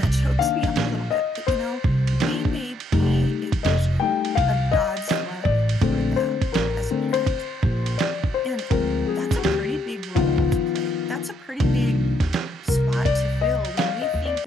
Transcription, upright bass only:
X:1
M:4/4
L:1/16
Q:"Swing 16ths" 1/4=83
K:Cm
V:1 name="Upright bass" clef=bass
C,,2 z2 B,,,2 z4 C,,2 z4 | F,,,2 z2 F,,,2 z2 C,,2 z4 =A,,,2 | B,,,2 z2 =A,,,2 z4 B,,,2 z4 | D,,2 z2 D,,2 z2 _D,,2 z6 |
C,,3 E,, z2 C,,4- C,, z3 E,, z |]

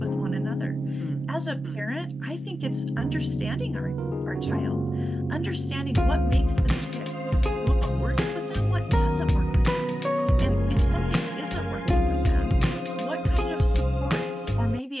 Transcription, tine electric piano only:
X:1
M:4/4
L:1/16
Q:"Swing 16ths" 1/4=81
K:Db
V:1 name="Tine electric piano"
z16 | z4 [G_c] [FB] [EA] [DG]2 z6 z | z16 | z16 |
z16 |]
V:2 name="Tine electric piano"
[D,F,A,CE]12- [D,F,A,CE]2 [D,F,A,CE]2 | [E,,D,G,B,_CE]8 [G,,D,A,B,=CF]8 | [E,A,CDF]16 | [E,G,_CDG]8 [F,A,B,D=GA]8 |
[F,CDEA]16 |]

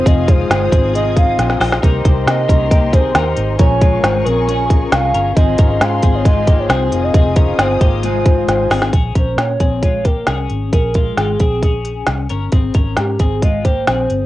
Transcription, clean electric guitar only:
X:1
M:4/4
L:1/8
Q:1/4=135
K:Bbdor
V:1 name="Clean electric guitar"
[CA] [A,F] [A,F] [CA] [CA]3 [Ec] | [EB] [Ec]2 [DB] [B,G] [CA] [EB]2 | [DB] [A,F] [A,F] [CA] [DA]3 [DB] | [CA] [DB]2 [CA] [A,F] [B,G] [CA]2 |
[CA] [DB] [CA] [B,G] [A,F]3 [CA] | [DA] [DB]2 [CA] [A,F] [B,G] [DA]2 | [DA] [A,F] [A,F] [CA] [DA]3 [DB] | [CA] [DB]2 [CA] [A,F] [B,G] [CA]2 |]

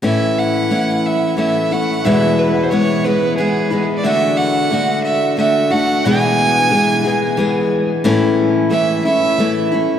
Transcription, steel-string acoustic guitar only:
X:1
M:3/4
L:1/8
Q:1/4=90
K:A
V:1 name="Steel-string acoustic guitar"
[A,,E,A,CE]2 [E,A,CE]2 [E,A,CE] [A,CE] | [E,,B,,E,G,B,E]2 [E,G,B,E] [E,G,B,E] [E,G,B,E] [E,G,B,E] | [D,A,DF]2 [D,A,DF]2 [D,A,DF] [A,DF] | [E,,B,,E,G,B,G]2 [E,G,B,G] [E,G,B,G] [E,G,B,G]2 |
[A,,E,A,CE]2 [E,A,CE] [A,CE] [E,A,CE] [A,CE] |]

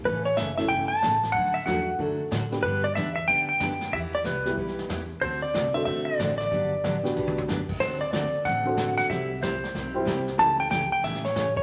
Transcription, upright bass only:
X:1
M:4/4
L:1/8
Q:"Swing" 1/4=186
K:Dmix
V:1 name="Upright bass" clef=bass
A,,,2 F,,,2 G,,,2 A,,,2 | D,,2 E,,2 F,,2 A,,2 | G,,2 E,,2 D,,2 F,,2 | E,,2 C,,2 B,,,2 E,,2 |
D,,2 C,,2 B,,,2 A,,,2 | G,,,2 A,,,2 B,,,2 F,,2 | D,,4 A,,,4 | C,,4 B,,,2 C,,2 |
^C,,4 A,,4 |]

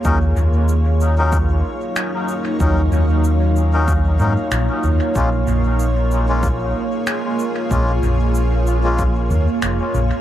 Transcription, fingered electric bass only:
X:1
M:4/4
L:1/8
Q:"Swing 16ths" 1/4=94
K:Bbm
V:1 name="Fingered electric bass" clef=bass
E,, E,,4 z3 | E,, E,,4 A,, B,,, E,, | B,,, B,,,4 z3 | B,,, B,,,4 E,, F,,, B,,, |]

